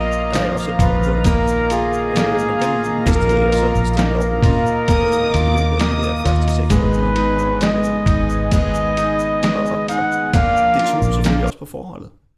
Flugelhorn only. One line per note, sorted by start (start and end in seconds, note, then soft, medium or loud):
0.00 0.49 D#5 loud
0.82 1.28 B4 medium
1.27 1.74 A#4 loud
1.72 3.08 G#4 loud
3.08 3.94 A#4 loud
3.99 6.21 A#4 medium
6.72 7.64 B4 medium
7.63 8.53 D#5 medium
8.54 9.85 D#5 loud
9.89 10.36 F#5 loud
10.34 10.98 F5 loud
11.25 11.51 F5 medium